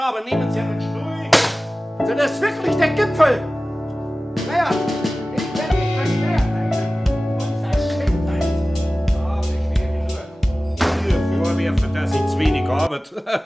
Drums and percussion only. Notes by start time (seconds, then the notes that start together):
4.37 snare
4.71 snare
4.88 snare
5.04 snare
5.38 snare
5.55 snare
5.71 kick, crash
6.05 closed hi-hat
6.38 kick, closed hi-hat
6.72 closed hi-hat
7.06 kick, closed hi-hat
7.40 closed hi-hat
7.73 kick, closed hi-hat
8.07 kick, closed hi-hat
8.41 closed hi-hat
8.75 closed hi-hat
9.08 kick, closed hi-hat
9.43 closed hi-hat
9.76 kick, closed hi-hat
10.09 closed hi-hat
10.43 kick, closed hi-hat
10.77 closed hi-hat
11.10 kick, closed hi-hat
11.44 closed hi-hat
11.78 kick, closed hi-hat
12.12 closed hi-hat
12.45 kick, closed hi-hat
12.79 closed hi-hat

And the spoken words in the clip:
aber nehmen Sie einen Stuhl. also das ist wirklich der Gipfel. Naja, ich werde mich beschweren, Herr Eder. Unverschämtheit. Ja, beschwer dich nur. Mir vorwerfen, dass ich zu wenig arbeite.